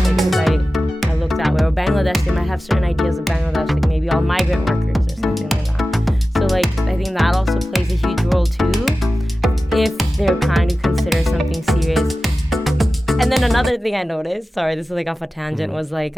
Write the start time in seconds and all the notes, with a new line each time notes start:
Already playing: F#3
0.05 A4, closed hi-hat, shaker
0.18 F#3 C#4, open hi-hat, shaker
0.32 F#2 F#4 A4 F#5, closed hi-hat, shaker
0.47 D2 A3 D4 F#4 A4, kick
0.74 A3 D4 F#4 A4
1.03 D2, finger snap, kick
1.30 A3 D4 F#4 A4
1.45 D2
1.59 kick
1.86 C#2 A3 D4 F#4 A4
2.15 D2, finger snap, kick
2.28 A3 D4 F#4 A4
2.71 D2 A3 D4 F#4 A4, kick
2.99 A3 D4 F#4 A4
3.27 D2, finger snap, kick
3.55 A3 D4 F#4 A4
3.69 D2
3.83 kick
4.11 C#2 A3 D4 F#4 A4
4.39 D2, finger snap, kick
4.53 A3 D4 F#4 A4
4.67 A1 A3 C#4 E4 A4
4.95 kick
5.09 closed hi-hat
5.23 A3 C#4 E4 A4
5.37 closed hi-hat
5.51 A1, finger snap, kick
5.65 closed hi-hat
5.79 A3 C#4 E4 A4
5.93 A1, closed hi-hat
6.07 kick
6.21 closed hi-hat
6.35 F#1 A3 C#4 E4 A4
6.49 closed hi-hat
6.63 A1, finger snap, kick
6.77 A3 C#4 E4 A4, closed hi-hat
7.05 closed hi-hat
7.19 A1 A3 C#4 E4 A4, kick
7.33 closed hi-hat
7.47 A3 C#4 E4 B4
7.61 closed hi-hat
7.75 A1, finger snap, kick
7.90 closed hi-hat
8.03 A3 C#4 E4 A4
8.18 A1, closed hi-hat
8.32 kick
8.45 closed hi-hat
8.59 F#1 A3 C#4 E4 A4
8.74 finger snap, closed hi-hat
8.88 A1, finger snap, kick
9.01 A3 C#4 E4 G4, closed hi-hat
9.30 closed hi-hat
9.43 D2 A3 B3 D4 F#4 A4, kick
9.58 closed hi-hat
9.71 A3 D4 F#4 A4
9.86 muted clean electric guitar stroke, closed hi-hat
10.00 D2, finger snap, muted clean electric guitar stroke, kick, tambourine
10.14 closed hi-hat
10.28 A3 B3 D4 F#4 A4
10.42 D2 B3, closed hi-hat
10.56 A3, kick
10.70 closed hi-hat
10.84 C#2 A3 D4 F#4 A4, muted clean electric guitar stroke
10.98 A3, closed hi-hat
11.12 D2, finger snap, kick, tambourine
11.26 A3 D4 F#4 B4, closed hi-hat
11.40 D4
11.54 closed hi-hat
11.68 D2 A3 B3 D4 F#4 A4, kick, shaker
11.82 closed hi-hat, shaker
11.96 A3 D4 F#4 A4, shaker
12.10 muted clean electric guitar stroke, closed hi-hat, shaker
12.24 D2, finger snap, muted clean electric guitar stroke, kick, tambourine, shaker
12.38 closed hi-hat, shaker
12.52 A3 B3 D4 F#4 A4, shaker
12.66 D2 B3, closed hi-hat, shaker
12.80 A3, kick, shaker
12.94 closed hi-hat, shaker
13.08 C#2 A3 D4 F#4 A4, muted clean electric guitar stroke, shaker
13.22 A3, closed hi-hat, shaker
13.36 D2, finger snap, kick, tambourine, shaker
13.50 A3 D4 F#4 A4, closed hi-hat, shaker
13.64 D4, shaker